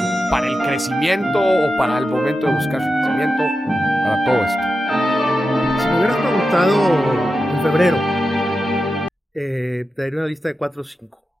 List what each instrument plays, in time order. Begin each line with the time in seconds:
Already playing: french horn section D4
0.00 double bass section A#1, cello section A#2, french horn section A#3, cor anglais F5
0.29 cor anglais D#5
0.59 viola section A#3, violin section D4 G4, cor anglais F5
0.91 cor anglais G5
1.22 double bass section C2, cello section C3, french horn section A3 D#4, cor anglais F5
1.84 viola section A3, violin section D#4 A4, cor anglais D#5
2.14 cor anglais C5
2.45 double bass section D2, cello section D3, french horn section C4, cor anglais G5
2.78 cor anglais F#5
3.06 viola section A3, french horn section D4, violin section D4 C5, cor anglais G5
3.38 cor anglais A5
3.67 double bass section G1, cello section G2, french horn section A#3, cor anglais G5
4.27 viola section G3, violin section D4 A#4, cor anglais F5
4.58 cor anglais G5
4.87 double bass section C2, cello section C3, viola section A3, french horn section A3 D#4, violin section D#4 A4, cor anglais D#5
5.19 cor anglais D5
5.48 viola section A3, french horn section A3 D#4, violin section D#4 A4, cor anglais D#5
5.78 french horn section F4, cor anglais F5
6.09 double bass section D2, cello section D3, french horn section A#3 G4, viola section A#3, violin section D4 G4, cor anglais D#5
6.25 cor anglais D5
6.40 cor anglais C5
6.70 french horn section C4 F#4, viola section C4, violin section D#4 F#4, cor anglais A#4
7.02 cor anglais A4
7.33 double bass section G1, cello section G2, viola section A#3, french horn section A#3 G4, violin section D4 G4, cor anglais G4